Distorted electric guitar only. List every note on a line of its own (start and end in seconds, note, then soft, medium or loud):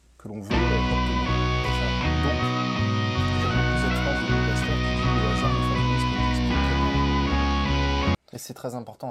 0.51 1.27 B2 medium
0.51 1.29 F#3 medium
0.51 1.30 B3 medium
1.27 2.01 B2 medium
1.27 1.68 F#3 medium
1.27 1.64 B3 medium
1.65 2.01 F#3 medium
1.65 2.04 B3 medium
2.01 2.76 B2 medium
2.01 2.77 F#3 medium
2.01 2.79 B3 medium
2.77 3.52 B2 medium
2.77 3.54 F#3 medium
2.77 3.55 B3 medium
3.53 4.26 B2 medium
3.53 4.28 F#3 medium
3.53 4.30 B3 medium
4.28 5.01 B2 medium
4.28 4.67 F#3 medium
4.28 4.64 B3 medium
4.65 5.03 F#3 medium
4.65 5.05 B3 medium
5.02 5.77 B2 medium
5.02 5.78 F#3 medium
5.02 5.81 B3 medium
5.78 6.52 B2 medium
5.78 6.53 F#3 medium
5.78 6.56 B3 medium
6.54 7.29 C#3 medium
6.54 7.32 G#3 medium
6.54 7.31 C#4 medium
7.30 8.04 C#3 medium
7.30 7.70 G#3 medium
7.30 7.66 C#4 medium
7.67 8.05 G#3 soft
7.67 8.06 C#4 medium
8.05 8.15 C#3 medium
8.05 8.15 G#3 medium
8.05 8.15 C#4 medium